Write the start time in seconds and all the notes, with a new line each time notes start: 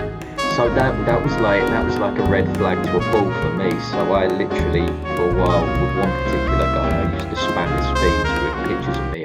0.22 high bongo, high conga
0.36 C#5, high bongo, high conga
0.42 G#3 C4 D#4 F4
0.51 high bongo, high conga
0.65 G#1 A#4, high bongo, high conga
0.71 G#3 C4 D#4 F4
0.80 G#4, high bongo, high conga, low conga
0.95 high conga, low conga
1.01 G#3 C4 D#4 F4
1.08 E1, high bongo, low bongo, high conga
1.24 A#4, high bongo, high conga
1.30 G#3 C4 D#4 F4
1.38 high bongo, high conga
1.53 high bongo, high conga
1.59 G#3 B3 D4 F#4
1.67 high bongo, high conga
1.81 E2, high bongo
1.88 G#3 B3 D4 F#4
1.96 high bongo, high conga
2.11 high conga
2.17 G#3 B3 D4 F#4
2.25 F#2, high bongo, low bongo, high conga
2.40 high bongo, high conga
2.47 G#3 B3 D4 F#4
2.55 G#4, high bongo, high conga
2.69 G#4, high bongo, high conga
2.76 G#3 A#3 C#4 F4
2.84 D#5, high bongo, high conga
2.98 A#2 C#5, high bongo, high conga
3.05 G#3 A#3 C#4 F4
3.13 C#5, high bongo, high conga, low conga
3.27 A#4, high conga, low conga
3.34 G#3 A#3 C#4 G#4
3.42 A#2, high bongo, low bongo, high conga
3.57 G#4, high bongo
3.63 G#3 A#3 C#4 F4
3.71 high bongo, high conga
3.86 high bongo, high conga
3.92 G#3 C#4 D4 F#4
4.00 high bongo, high conga
4.14 F#2, high bongo
4.21 G#3 C#4 D4 F#4
4.29 high bongo, high conga
4.44 high conga
4.50 G#3 C#4 D4 F#4
4.58 D#2, high bongo, low bongo, high conga
4.73 high bongo, high conga
4.79 G#3 C#4 D4 F#4
4.88 high bongo, high conga
5.02 C#5, high bongo, high conga
5.09 F#3 A#3 C#4 F4
5.17 high bongo, high conga
5.30 A#1 A#4, high bongo, high conga
5.37 F#3 A#3 C#4 F4
5.46 D#5, high bongo, high conga, low conga
5.61 C#5, high conga, low conga
5.67 F#3 A#3 C#4 F4
5.74 C2, high bongo, low bongo, high conga
5.89 high bongo
5.96 F#3 A#3 C#4 F4
6.03 C5, high bongo, high conga
6.19 high bongo, high conga
6.25 G3 A#3 C#4 E4
6.33 high bongo, high conga
6.47 C2 E5, high bongo
6.54 G3 A#3 C#4 E4
6.62 high bongo
6.76 high conga
6.83 G3 A#3 C#4 G4
6.90 F2, high bongo, low bongo, high conga
7.05 high bongo, high conga
7.12 G3 A#3 C#4 E4
7.19 high bongo, high conga
7.34 C5, high bongo, high conga
7.41 G#3 C4 D#4 F4
7.48 high bongo, high conga
7.63 C2 G#4, high bongo, high conga
7.70 G#3 C4 D#4 F4
7.78 high bongo, high conga, low conga
7.92 C5, high conga
7.99 G#3 C4 D#4 G#4
8.06 D#2, high bongo, low bongo, high conga
8.22 A#4, high bongo, high conga
8.28 G#3 C4 D#4 F4
8.36 high bongo, high conga
8.51 F#4, high bongo, high conga
8.57 F#3 A#3 C#4 F4
8.65 high bongo, high conga
8.79 C2 G4, high bongo
8.86 F#3 A#3 C#4 F4
8.94 high bongo, high conga
9.09 high conga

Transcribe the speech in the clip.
so that that was like that was like a red flag to a bull for me. So I literally for a while with one particular guy, I used to spam his feeds with pictures of me